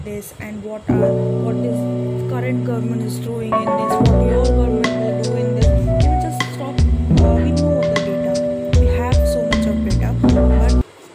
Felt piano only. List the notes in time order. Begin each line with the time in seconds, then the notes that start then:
0.89 B2
0.93 F#3
0.98 A4 D5
3.52 E5 C#6
3.67 C#5 A5
3.90 A4 F#5
4.00 B2
4.05 F#3
4.09 A4 D5
7.10 E3 B3
7.19 G4
7.23 D5
10.23 B2
10.27 B3
10.32 A4
10.36 D5